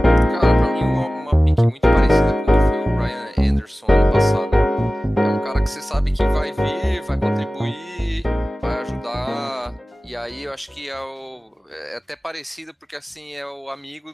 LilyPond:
<<
  \new Staff \with { instrumentName = "Grand piano" } { \time 4/4 \key aes \mixolydian \tempo 4 = 117 << { r1 | r1 | r1 | r1 |
r2. <ees' c''>16 <aes' f''>8 <g' ees''>16~ | <g' ees''>16 r2. r8. | } \\ { <aes c' ees' f' bes'>8 r16 <aes c' ees' f' bes'>4. r4 r16 <aes c' ees' f' bes'>16 r16 | <aes des' ees' ges' bes'>8 r16 <aes des' ees' ges' bes'>4. r4 r16 <aes des' ees' ges' bes'>16 r16 | <aes des' ges' bes'>8 r16 <aes c' des' ges' bes'>4 r16 <aes des' ges' bes'>4. r8 | <aes des' ges' bes'>8 r16 <aes des' ges' bes'>4 r16 <aes des' ges' bes'>4. r8 |
<aes c' ees' bes'>8 r16 <aes c' ees' bes'>4 r16 <aes c' ees' bes'>4. r8 | <ges des' ees' ces''>8 r16 <ges des' ees' ces''>4 r16 <f ges des' ees' ces''>4. r8 | } >> }
  \new Staff \with { instrumentName = "Analog synth bass" } { \clef bass \time 4/4 \key aes \mixolydian bes,,8 r16 bes,,8 r16 c,8 r8 ees,8 bes,16 r16 bes,,16 g,,16 | aes,,8 r16 aes,,8 r16 bes,,8 r8 des,8 r8 ges,,8 | aes,,8 r16 aes,,16 r16 bes,,16 r16 aes,,16 aes,8 r16 aes,,16 r8 ges,,8 | aes,,8 r16 aes,,16 r16 des,16 r16 des,16 aes,8 r16 bes,16 r8 aes,,8 |
bes,,8 r16 bes,,16 r16 c,16 r16 bes,,16 bes,8 r16 bes,,16 r8 bes,,8 | des,8 r16 des,16 r16 ees,16 r16 ees,16 des16 des,16 r16 des,16 des16 ges,16 r16 ces,16 | }
>>